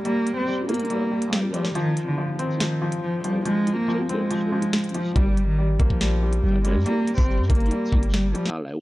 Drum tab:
HH |x---x-------xxxxx-----x-x---x---|x---x-------x---x-----x-----x---|x---x-------x---x-----x-xxxxx---|x---x-------x---x-----x-----x---|
SD |------------------------o-----o-|----------------o---------------|------------------------o-------|----------------o---------------|
BD |--------------------------------|--------------------------------|--------------------------------|o-----------o-o-----------------|

HH |x---x-------xxxxx-----x-x---x---|
SD |------------------------o-----o-|
BD |------o-----o-------o-----------|